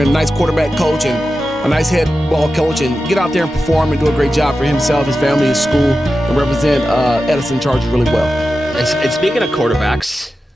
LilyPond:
<<
  \new Staff \with { instrumentName = "String section" } { \time 6/8 \key ees \minor \tempo 4. = 60 << { <ces'' ces'''>2. | <bes' bes''>2. | <gis' b''>2. | <bes' bes''>2. |
<bes' bes''>2. | } \\ { <ees' aes''>2. | <ees' ges''>2.~ | <ees' ges''>2. | <d' f''>2. |
<ges' ees''>2. | } >> }
  \new Staff \with { instrumentName = "Clean electric guitar" } { \time 6/8 \key ees \minor <aes, ees aes ces' ees' aes'>8 <aes ces' ees' aes'>8 <aes ces' ees' aes'>8 <aes, ees aes ces' ees' aes'>8 <aes ces' ees' aes'>8 <aes ces' ees' aes'>8 | <ees bes ees' ges'>8 <bes ees' ges'>8 <ees bes ees' ges'>8 <ees bes ees' ges'>8 <ees bes ees' ges'>8 <bes ees' ges'>8 | <b, dis gis dis' fis'>8 <gis dis' fis'>8 <dis gis dis' fis'>8 <b, dis gis dis' fis'>8 <dis gis dis' fis'>8 <gis dis' fis'>8 | <bes, f bes d' f'>8 <bes d' f'>8 <f bes d' f'>8 <bes, f bes d' f'>8 <f bes d' f'>8 <bes d' f'>8 |
<ees bes ees' ges'>8 <bes ees' ges'>8 <ees bes ees' ges'>8 <ees bes ees' ges'>8 <ees bes ees' ges'>8 <ees' ges'>8 | }
  \new Staff \with { instrumentName = "Steel-string acoustic guitar" } { \time 6/8 \key ees \minor aes,8 ees'8 ces'8 ees'8 ces'8 ees'8 | ees8 ees'8 bes8 ees'8 bes8 ees'8 | b,8 dis'8 gis8 dis'8 gis8 dis'8 | bes,8 d'8 bes8 d'8 bes8 d'8 |
ees8 ees'8 ges'8 ees'8 ges'8 ees'8 | }
  \new Staff \with { instrumentName = "Tenor saxophone" } { \time 6/8 \key ees \minor ces'8 ces'8 ees'4 des'8 ces'8 | bes2 r4 | bes8 b8 dis'8 dis'4. | d'2~ d'8 r8 |
ees'4 ees'4 r8 ces'8 | }
  \new Staff \with { instrumentName = "Fingered electric bass" } { \clef bass \time 6/8 \key ees \minor aes,,2~ aes,,8 bes,,8 | ees,2~ ees,8 ges,,8 | b,,2~ b,,8 f,,8 | bes,,2~ bes,,8 bes,,8 |
ees,2~ ees,8 des,8 | }
>>